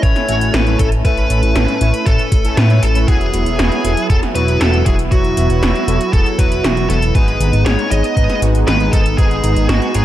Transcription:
Already playing: analog synth pad A3 C#4 E4
0.03 analog synth bass A1, analog polysynth A2 A3 C#4 E4 B4, lead electric guitar C#5, kick, closed hi-hat
0.16 snare, closed hi-hat
0.28 analog synth bass A1, analog polysynth A2 A3 C#4 E4 F#4, closed hi-hat
0.41 closed hi-hat
0.54 analog synth bass A1, lead electric guitar B4, snare, closed hi-hat
0.67 analog polysynth A2 A3 C#4 E4 A4, closed hi-hat
0.79 analog synth bass A1, analog polysynth A2 A3 C#4 E4 A4, lead electric guitar A4, kick, closed hi-hat
0.92 closed hi-hat
1.05 analog synth bass A1, analog polysynth A2 A3 C#4 E4 A4, lead electric guitar B4, kick, closed hi-hat
1.17 closed hi-hat
1.30 analog synth bass A1, analog polysynth A2 A3 C#4 E4 A4, closed hi-hat
1.43 analog synth bass A1, closed hi-hat
1.56 analog synth bass A1, analog polysynth A2 A3 C#4 E4 A4, snare, closed hi-hat
1.68 closed hi-hat
1.81 analog synth bass A1, analog polysynth A2 A3 C#4 E4 C#5, closed hi-hat
1.94 closed hi-hat
2.06 analog synth bass A1, analog polysynth A2 A3 C#4 E4 B4, lead electric guitar A4, kick, closed hi-hat
2.19 closed hi-hat
2.32 analog synth bass A1, kick, closed hi-hat
2.45 analog polysynth A2 A3 C#4 E4 A4, closed hi-hat
2.57 analog synth bass A2, lead electric guitar B4, snare, closed hi-hat
2.70 analog polysynth A2 A3 C#4 E4 C#5, closed hi-hat
2.83 analog synth bass A1, lead electric guitar A4, closed hi-hat
2.95 analog polysynth A3 C#4 E4 B4, closed hi-hat
3.08 analog synth bass E1, analog polysynth F#3 B3 E4 F#4, analog synth pad F#3 B3 E4, lead electric guitar G#4, kick, closed hi-hat
3.21 closed hi-hat
3.33 analog synth bass E1, analog polysynth F#3 B3 E4 F#4, closed hi-hat
3.46 analog synth bass E1, closed hi-hat
3.59 analog synth bass E1, analog polysynth F#3 B3 E4 F#4, snare, closed hi-hat
3.72 closed hi-hat
3.84 analog synth bass E1, analog polysynth F#3 B3 E4 A4, closed hi-hat
3.97 closed hi-hat
4.10 analog synth bass E1, analog polysynth F#3 B3 E4 G#4, lead electric guitar A4, kick, closed hi-hat
4.23 snare, closed hi-hat
4.35 analog synth bass E1, analog polysynth F#3 B3 E4 F#4, lead electric guitar B4, closed hi-hat
4.48 closed hi-hat
4.61 analog synth bass E1, lead electric guitar A4, snare, closed hi-hat
4.73 analog polysynth F#3 B3 E4 F#4, closed hi-hat
4.86 analog synth bass E1, analog polysynth F#3 B3 E4 F#4, lead electric guitar G#4, kick, closed hi-hat
4.99 closed hi-hat
5.11 analog synth bass E1, analog polysynth F#3 B3 E4 F#4, lead electric guitar F#4, kick, closed hi-hat
5.24 closed hi-hat
5.37 analog synth bass E1, analog polysynth F#3 B3 E4 F#4, closed hi-hat
5.50 analog synth bass E1, closed hi-hat
5.62 analog synth bass E1, analog polysynth F#3 B3 E4 F#4, snare, closed hi-hat
5.75 closed hi-hat
5.88 analog synth bass E1, analog polysynth F#3 B3 E4 A4, closed hi-hat
6.01 closed hi-hat
6.13 analog synth bass E1, analog polysynth F#3 B3 E4 G#4, lead electric guitar A4, kick, closed hi-hat
6.26 closed hi-hat
6.39 analog synth bass E1, analog polysynth F#3 B3 E4 F#4, lead electric guitar B4, kick, closed hi-hat
6.52 closed hi-hat
6.64 analog synth bass E1, lead electric guitar F#4, snare, closed hi-hat
6.77 analog polysynth F#3 B3 E4 F#4, closed hi-hat
6.89 analog synth bass E1, analog polysynth F#3 B3 E4 F#4, lead electric guitar A4, closed hi-hat
7.02 closed hi-hat
7.15 analog synth bass G#1, analog polysynth G#2 G#3 B3 D#4 G#4, analog synth pad G#3 B3 D#4, lead electric guitar B4, kick, closed hi-hat
7.28 closed hi-hat
7.40 analog synth bass G#1, analog polysynth G#2 G#3 B3 D#4 G#4, closed hi-hat
7.53 analog synth bass G#1, closed hi-hat
7.66 analog synth bass G#1, analog polysynth G#2 G#3 B3 D#4 G#4, lead electric guitar C#5, snare, closed hi-hat
7.79 closed hi-hat
7.91 analog synth bass G#1, analog polysynth G#2 G#3 B3 D#4 C#5, lead electric guitar D#5, closed hi-hat
8.04 closed hi-hat
8.17 analog synth bass G#1, analog polysynth G#2 G#3 B3 D#4 B4, kick, closed hi-hat
8.30 snare, closed hi-hat
8.42 analog synth bass G#1, analog polysynth G#2 G#3 B3 D#4 F#4, closed hi-hat
8.55 closed hi-hat
8.67 analog synth bass G#1, lead electric guitar B4, snare, closed hi-hat
8.80 analog polysynth G#2 G#3 B3 D#4 G#4, closed hi-hat
8.93 analog synth bass G#1, analog polysynth G#2 G#3 B3 D#4 G#4, lead electric guitar A4, kick, closed hi-hat
9.06 closed hi-hat
9.18 analog synth bass G#1, analog polysynth G#2 G#3 B3 D#4 G#4, lead electric guitar G#4, kick, closed hi-hat
9.31 closed hi-hat
9.44 analog synth bass G#1, analog polysynth G#2 G#3 B3 D#4 G#4, closed hi-hat
9.56 analog synth bass G#1, closed hi-hat
9.69 analog synth bass G#1, analog polysynth G#2 G#3 B3 D#4 G#4, lead electric guitar F#4, snare, closed hi-hat
9.82 closed hi-hat
9.94 analog synth bass G#1, analog polysynth G#2 G#3 B3 D#4 C#5, lead electric guitar G#4, closed hi-hat

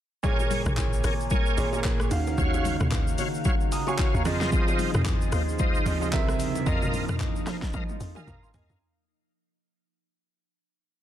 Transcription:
0.23 grand piano A#2 A#3 G#4 C#5, ambient pad C#3 A#3 G#4, tonewheel organ A#4 C#5 G#5, kick, low conga, shaker
0.40 low bongo, shaker
0.50 open hi-hat, low conga, shaker
0.66 log drum bass A#1, tonewheel organ A#4 C#5 G#5, cross-stick, mid tom, shaker
0.77 kick, clap, high bongo, shaker
0.93 shaker
1.04 log drum bass G#1, tonewheel organ A#4 C#5 G#5, cross-stick, open hi-hat, low bongo, shaker
1.20 shaker
1.30 tonewheel organ A#4 C#5 G#5, kick, low conga, shaker
1.46 shaker
1.57 log drum bass G#1, grand piano A#2 A#3 G#4 C#5, open hi-hat, shaker
1.73 tonewheel organ A#4 C#5 G#5, low bongo, shaker
1.84 log drum bass A#1, kick, clap, high bongo, shaker
2.00 cross-stick, shaker
2.11 log drum bass D#2, grand piano D#3 C#4 F#4 F5, ambient pad D#3 A#3 F#4 F5, open hi-hat, shaker
2.27 high bongo, shaker
2.38 log drum bass D#2, tonewheel organ F#4 C#5 F5, kick, low conga, shaker
2.54 low bongo, shaker
2.65 open hi-hat, low conga, shaker
2.80 log drum bass D#2, tonewheel organ F#4 C#5 F5, cross-stick, mid tom, shaker
2.92 kick, clap, high bongo, shaker
3.07 shaker
3.18 log drum bass D#3, tonewheel organ F#4 C#5 F5, open hi-hat, low bongo, shaker
3.34 shaker
3.45 tonewheel organ F#4 C#5 F5, kick, low conga, shaker
3.60 shaker
3.72 grand piano A#5 D#6, open hi-hat, shaker
3.87 tonewheel organ F#4 C#5 F5, grand piano G#5 C#6, low bongo, shaker
3.99 kick, clap, high bongo, shaker
4.14 log drum bass D#2, grand piano F5 A#5, shaker
4.25 log drum bass F2, grand piano F3 C4 G#4 D#5, ambient pad F3 D#4 G#4 C5, tonewheel organ F4 C5 D#5, cross-stick, open hi-hat, shaker
4.41 snare, high bongo, shaker
4.52 tonewheel organ F4 C5 D#5, kick, low conga, shaker
4.68 low bongo, shaker
4.79 open hi-hat, low conga, shaker
4.94 log drum bass F2, tonewheel organ F4 C5 D#5, cross-stick, mid tom, shaker
5.06 kick, clap, high bongo, shaker
5.21 shaker
5.32 log drum bass D#2, tonewheel organ F4 C5 D#5, cross-stick, open hi-hat, low bongo, shaker
5.49 shaker
5.59 tonewheel organ F4 C5 D#5, kick, low conga, shaker
5.75 shaker
5.86 log drum bass D#2, grand piano F3 C4 G#4 D#5, open hi-hat, shaker
6.01 tonewheel organ F4 C5 D#5, low bongo, shaker
6.12 log drum bass C2, grand piano C3 C4 A#4 E5, ambient pad A#3, kick, clap, high bongo, shaker
6.28 cross-stick, shaker
6.40 log drum bass D#2, open hi-hat, shaker
6.55 high bongo, shaker
6.66 log drum bass F2, grand piano F3 C4 A#4 D#5, ambient pad F3 D#4, tonewheel organ A#4 D#5 F5, kick, low conga, shaker
6.82 mid tom, low bongo, shaker
6.93 open hi-hat, low conga, shaker
7.09 log drum bass F2, tonewheel organ A#4 D#5 F5, cross-stick, mid tom, shaker
7.20 kick, clap, high bongo, shaker
7.36 shaker
7.47 log drum bass F3, tonewheel organ A#4 D#5 F5, cross-stick, snare, open hi-hat, low bongo, shaker
7.62 kick, snare, shaker
7.73 log drum bass F3, tonewheel organ A#4 D#5 F5, kick, high tom, low conga, shaker
7.89 high tom, shaker
8.00 log drum bass F2, open hi-hat, shaker
8.15 tonewheel organ A#4 D#5 F5, grand piano D#5 G#5, mid tom, low bongo, shaker
8.27 log drum bass F2, grand piano F5 A#5, kick, mid tom, high bongo, shaker
8.43 grand piano F5 C6, shaker
8.54 log drum bass D#2, tonewheel organ A#4 D#5 F5, grand piano D#5 G#5, floor tom, open hi-hat, high bongo, shaker
8.69 log drum bass F2, grand piano F5 A#5, floor tom, high bongo, shaker

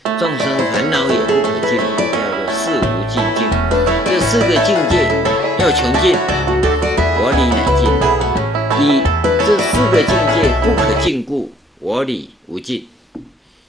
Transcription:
0.05 steel-string acoustic guitar A2, five-string banjo A3
0.25 five-string banjo E4
0.40 steel-string acoustic guitar E3 A3 C#4 E4 D5, five-string banjo A3
0.59 steel-string acoustic guitar C#4 E4 C5, five-string banjo E4
0.74 steel-string acoustic guitar E2 C#5, five-string banjo C#4
0.93 five-string banjo E4, steel-string acoustic guitar B4
1.09 steel-string acoustic guitar E3 A3 C#4 E4 A4, five-string banjo A3
1.28 steel-string acoustic guitar C#4 E4 G#4, five-string banjo A4
1.44 steel-string acoustic guitar A2 A4, five-string banjo A3
1.63 five-string banjo E4, steel-string acoustic guitar B4
1.79 steel-string acoustic guitar E3 A3 C#4 E4 C#5, five-string banjo A3
1.98 five-string banjo E4, steel-string acoustic guitar D5
2.13 steel-string acoustic guitar E2 C#5, five-string banjo C#4
2.32 five-string banjo E4
2.48 steel-string acoustic guitar E3 A3 C#4 E4, five-string banjo A3
2.67 five-string banjo A4
2.82 upright bass A1, steel-string acoustic guitar A2, five-string banjo A3
3.17 steel-string acoustic guitar E3 A3 C#4 E4, mandolin A3 E4 C#5 A5, five-string banjo E4
3.36 five-string banjo A3, steel-string acoustic guitar C#4 E4
3.51 upright bass E1, steel-string acoustic guitar E2, five-string banjo C#4
3.71 five-string banjo A3, fiddle D4, steel-string acoustic guitar B4
3.86 steel-string acoustic guitar E3 A3 C#4 E4 C#5, mandolin A3 E4 C#5 A5, fiddle E4, five-string banjo E4
4.05 five-string banjo A3, steel-string acoustic guitar C#4 E4 D5, fiddle F#4
4.21 upright bass A1, steel-string acoustic guitar A2 C#5, five-string banjo C#4, fiddle E4
4.41 five-string banjo E4, fiddle F#4, steel-string acoustic guitar D5
4.55 steel-string acoustic guitar E3 A3 C#4 E4 E5, mandolin A3 E4 C#5 A5, five-string banjo A3, fiddle A4
4.74 five-string banjo E4, fiddle G#4, steel-string acoustic guitar F5
4.90 upright bass E1, steel-string acoustic guitar B2 E5, fiddle A4, five-string banjo A4
5.09 fiddle C#4, five-string banjo E4, steel-string acoustic guitar A4
5.24 steel-string acoustic guitar C#3 C#5, mandolin A3 E4 C#5 A5, fiddle E4, five-string banjo A4
5.43 five-string banjo E4, fiddle G#4, steel-string acoustic guitar E5
5.58 upright bass D2, steel-string acoustic guitar D3 F#5, five-string banjo D4, fiddle A4
5.79 five-string banjo F#4
5.94 steel-string acoustic guitar D3 A3 D4 F#4 E5, mandolin A3 F#4 D5 A5, five-string banjo A3, fiddle A4
6.13 fiddle E4, five-string banjo F#4, steel-string acoustic guitar C#5
6.28 upright bass C#2, steel-string acoustic guitar G#2 D5, fiddle F#4, five-string banjo A4
6.47 fiddle A3, five-string banjo F#4, steel-string acoustic guitar F#4
6.63 upright bass D2, steel-string acoustic guitar F#2 A4, mandolin A3 F#4 D5 A5, fiddle D4, five-string banjo A4
6.82 five-string banjo F#4, fiddle F#4, steel-string acoustic guitar D5
6.97 steel-string acoustic guitar E2 E5, upright bass E2, five-string banjo B3, fiddle G#4
7.16 five-string banjo E4
7.32 upright bass D2, steel-string acoustic guitar E3 G#3 B3 E4, mandolin B3 E4 B4 G#5, five-string banjo E4
7.51 five-string banjo B3, fiddle E4, steel-string acoustic guitar C#5
7.66 upright bass C#2, steel-string acoustic guitar F#2 B4, five-string banjo E4, fiddle E4
7.85 five-string banjo B3, fiddle C#4, steel-string acoustic guitar A4
8.01 upright bass B1, steel-string acoustic guitar G#2 G#4, mandolin B3 E4 B4 G#5, fiddle B3, five-string banjo E4
8.20 fiddle A3, five-string banjo B3, steel-string acoustic guitar F#4
8.35 upright bass A1, steel-string acoustic guitar A2, five-string banjo C#4
8.55 five-string banjo E4
8.70 steel-string acoustic guitar E3 A3 C#4 E4, mandolin A3 E4 C#5 A5, five-string banjo A3
8.90 five-string banjo E4
9.05 upright bass E2, steel-string acoustic guitar E2, five-string banjo A4
9.24 fiddle D4, five-string banjo E4, steel-string acoustic guitar B4
9.39 steel-string acoustic guitar E3 A3 C#4 E4 C#5, mandolin A3 E4 C#5 A5, fiddle E4, five-string banjo A4
9.58 five-string banjo E4, fiddle F#4, steel-string acoustic guitar D5
9.73 upright bass A1, steel-string acoustic guitar A2 C#5, five-string banjo C#4, fiddle E4
9.93 five-string banjo E4, fiddle F#4, steel-string acoustic guitar D5
10.08 upright bass A1, steel-string acoustic guitar E3 A3 C#4 E4 E5, mandolin A3 E4 C#5 A5, five-string banjo A3, fiddle A4
10.27 steel-string acoustic guitar C#4 E4 F5, five-string banjo E4, fiddle G#4
10.43 upright bass B1, steel-string acoustic guitar B2 E5, fiddle A4, five-string banjo A4
10.62 fiddle C#4, five-string banjo E4, steel-string acoustic guitar A4
10.77 upright bass C#2, steel-string acoustic guitar C#3 C#5, mandolin A3 E4 C#5 A5, fiddle E4, five-string banjo A4
10.97 five-string banjo E4, fiddle G#4, steel-string acoustic guitar E5

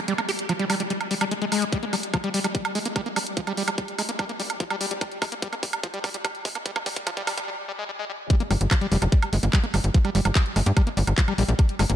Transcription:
0.08 acid bass G3, closed hi-hat
0.18 acid bass A#3, closed hi-hat, high woodblock
0.29 acid bass G4, open hi-hat
0.39 closed hi-hat
0.49 acid bass F3, closed hi-hat, high woodblock
0.59 acid bass G3, closed hi-hat
0.70 acid bass G3, open hi-hat, high woodblock
0.80 acid bass G3, closed hi-hat
0.90 acid bass G3, closed hi-hat
1.01 closed hi-hat, high woodblock
1.11 acid bass G3, open hi-hat
1.21 acid bass G3, closed hi-hat, high woodblock
1.31 acid bass G#3, closed hi-hat
1.42 acid bass G#3, closed hi-hat
1.52 acid bass G#3, open hi-hat, high woodblock
1.62 acid bass G3, closed hi-hat
1.72 acid bass G3, kick, closed hi-hat
1.83 acid bass A#3, closed hi-hat
1.93 acid bass G3, open hi-hat, high woodblock
2.03 closed hi-hat
2.14 acid bass F3, kick, closed hi-hat, high woodblock
2.24 acid bass G3, closed hi-hat
2.34 acid bass G3, open hi-hat
2.44 acid bass G3, closed hi-hat, high woodblock
2.55 acid bass G3, kick, closed hi-hat
2.65 closed hi-hat, high woodblock
2.75 acid bass G#3, open hi-hat
2.85 acid bass A#3, closed hi-hat
2.96 acid bass G3, kick, closed hi-hat, high woodblock
3.06 acid bass A#3, closed hi-hat
3.16 acid bass G3, open hi-hat, high woodblock
3.27 closed hi-hat
3.37 acid bass F3, kick, closed hi-hat
3.47 acid bass G3, closed hi-hat, high woodblock
3.57 acid bass G3, open hi-hat
3.68 acid bass G3, closed hi-hat, high woodblock
3.78 acid bass G3, kick, closed hi-hat
3.88 closed hi-hat
3.99 acid bass G#3, open hi-hat, high woodblock
4.09 acid bass A#3, closed hi-hat
4.19 acid bass G3, kick, closed hi-hat, high woodblock
4.29 acid bass A#3, closed hi-hat
4.40 acid bass G3, open hi-hat
4.50 closed hi-hat, high woodblock
4.60 acid bass F3, kick, closed hi-hat
4.70 acid bass G3, closed hi-hat, high woodblock
4.81 acid bass G3, open hi-hat
4.91 acid bass G3, closed hi-hat
5.01 acid bass G3, kick, closed hi-hat, high woodblock
5.12 closed hi-hat
5.22 acid bass G#3, kick, open hi-hat, high woodblock
5.32 acid bass A#3, closed hi-hat
5.42 acid bass G3, kick, closed hi-hat
5.53 acid bass A#3, closed hi-hat, high woodblock
5.63 acid bass G3, kick, open hi-hat
5.73 closed hi-hat, high woodblock
5.83 acid bass F3, kick, closed hi-hat
5.94 acid bass G3, closed hi-hat
6.04 acid bass G3, kick, open hi-hat, high woodblock
6.14 acid bass G3, closed hi-hat
6.25 acid bass G3, kick, closed hi-hat, high woodblock
6.35 closed hi-hat
6.45 acid bass G#3, kick, open hi-hat
6.55 acid bass A#3, closed hi-hat, high woodblock
6.66 acid bass G3, kick, closed hi-hat
6.76 acid bass A#3, kick, closed hi-hat, high woodblock
6.86 acid bass G3, kick, open hi-hat
6.96 kick, closed hi-hat
7.07 acid bass F3, kick, closed hi-hat, high woodblock
7.17 acid bass G3, kick, closed hi-hat
7.27 acid bass G3, kick, open hi-hat, high woodblock
7.38 acid bass G3, kick, closed hi-hat
7.48 acid bass G3
7.68 acid bass G3
7.79 acid bass G#3
7.89 acid bass G3
7.99 acid bass G#3
8.09 acid bass G3
8.30 acid bass G3, kick, closed hi-hat
8.40 acid bass A#3, closed hi-hat
8.51 analog synth bass G1, acid bass G3, open hi-hat, high woodblock
8.61 analog synth bass G1, closed hi-hat
8.71 acid bass F3, kick, clap, closed hi-hat, high woodblock
8.81 acid bass G3, closed hi-hat
8.92 analog synth bass F1, acid bass G3, open hi-hat
9.02 analog synth bass F1, acid bass G3, closed hi-hat, high woodblock
9.12 acid bass G3, kick, closed hi-hat
9.22 closed hi-hat, high woodblock
9.33 analog synth bass G1, acid bass G#3, open hi-hat
9.43 analog synth bass G1, acid bass A#3, closed hi-hat
9.53 acid bass G3, kick, clap, closed hi-hat, high woodblock
9.64 acid bass A#3, closed hi-hat
9.74 analog synth bass G1, acid bass G3, open hi-hat, high woodblock
9.84 analog synth bass G1, closed hi-hat
9.94 acid bass F3, kick, closed hi-hat
10.05 acid bass G3, closed hi-hat, high woodblock
10.15 analog synth bass G1, acid bass G3, open hi-hat
10.25 analog synth bass G1, acid bass G3, closed hi-hat, high woodblock
10.35 acid bass G3, kick, clap, closed hi-hat
10.46 closed hi-hat
10.56 analog synth bass G1, acid bass G#3, open hi-hat, high woodblock
10.66 analog synth bass G2, acid bass A#3, closed hi-hat
10.77 acid bass G3, kick, closed hi-hat, high woodblock
10.87 acid bass A#3, closed hi-hat
10.97 analog synth bass G1, acid bass G3, open hi-hat
11.07 analog synth bass G1, closed hi-hat, high woodblock
11.18 acid bass F3, kick, clap, closed hi-hat
11.28 acid bass G3, closed hi-hat, high woodblock
11.38 analog synth bass A#1, acid bass G3, open hi-hat
11.49 analog synth bass A#1, acid bass G3, closed hi-hat
11.59 acid bass G3, kick, closed hi-hat, high woodblock
11.69 closed hi-hat
11.79 analog synth bass G1, acid bass G#3, open hi-hat, high woodblock
11.90 analog synth bass G1, acid bass A#3, closed hi-hat

